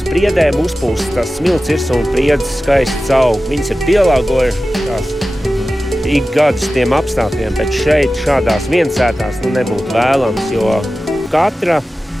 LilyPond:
<<
  \new Staff \with { instrumentName = "Synth keys" } { \time 4/4 \key e \minor \tempo 4 = 128 g'8 a'8 b'8. a'16 g'8 a'4 fis'8 | g'8 a'8 b'8. a'16 g'8 a'4 g'8 | g'8 a'8 b'8. a'16 g'8 a'4 g'8 | g'8 a'8 b'8. a'16 g'8 a'4 fis'8 |
g'8 a'8 b'8. a'16 g'8 a'4 fis'8 | g'8 a'8 b'8. a'16 g'8 a'4 g'8 | }
  \new Staff \with { instrumentName = "Synth pluck" } { \time 4/4 \key e \minor r1 | r1 | r1 | r1 |
r1 | g8 b8 e'8 fis'8 g'8 g8 b8 e'8 | }
  \new Staff \with { instrumentName = "808-style bass" } { \clef bass \time 4/4 \key e \minor c,8. b,,4 b,,8. r8 b,,8 dis,8 | e,,8. e,,4 e,,4.~ e,,16 e,,8~ | e,,8. e,,2~ e,,16 g,,8 e,,8 | b,,8. b,,8 r8 b,,4.~ b,,16 b,,8 |
c,8. b,,4 b,,8. r8 b,,8 g,,8 | r1 | }
  \new DrumStaff \with { instrumentName = "Drums" } \drummode { \time 4/4 hh16 hh16 hh16 hh16 hh16 hh16 hho8 <hh sn>16 hh16 hh16 hh16 <hh sn>16 hh16 hh8 | hh16 hh16 hh16 hh16 hh16 hh16 hh8 <hh sn>16 hh16 hh16 hh16 hh16 hh16 hh8 | hh16 hh16 hh16 hh16 hh16 hh16 hho8 <hh sn>16 hh16 hh16 hh16 <hh sn>16 hh16 hh8 | hh16 hh16 hh16 hh16 hh16 hh16 hh8 <hh sn>16 hh16 hh16 hh16 hh16 hh16 hh8 |
hh16 hh16 hh16 hh16 hh16 hh16 hho8 <hh sn>16 hh16 hh16 hh16 <hh sn>16 hh16 hh8 | hh16 hh16 hh16 hh16 hh16 hh16 hh8 <hh sn>16 hh16 hh16 hh16 hh16 hh16 hh8 | }
>>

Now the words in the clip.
spriedēm uzpūsts, tas smilts ir un priedes skaists aug. Viņas ir pielāgojušās mm -hmm. ik gadus tiem apstākļiem, bet šeit, šādās viensētās, nu, nebūtu vēlams, jo katra